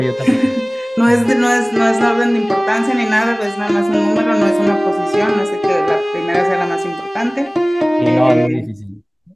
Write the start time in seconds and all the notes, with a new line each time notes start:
Already playing: G#4 A#4 C5
1.25 G#4
1.73 G4
1.99 G#4
2.22 G#4
2.47 G4
3.44 G4
3.68 F4
3.92 D#4
4.16 D#4
4.41 F4
4.66 G4
5.14 G#4
5.21 G4
5.29 G#4
5.63 G4
5.85 G#4
6.35 G4
7.19 G#4
7.27 G4
7.38 F4
7.46 G4
7.56 F4
7.81 D#4
8.04 D#4
8.23 G4
8.27 F4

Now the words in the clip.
nunca. yo tampoco. No es, no es, no es en orden de importancia ni nada, es nada más un número, no es una posición, no sé que la primera sea la más importante. Sí, no, es muy Eh, difícil.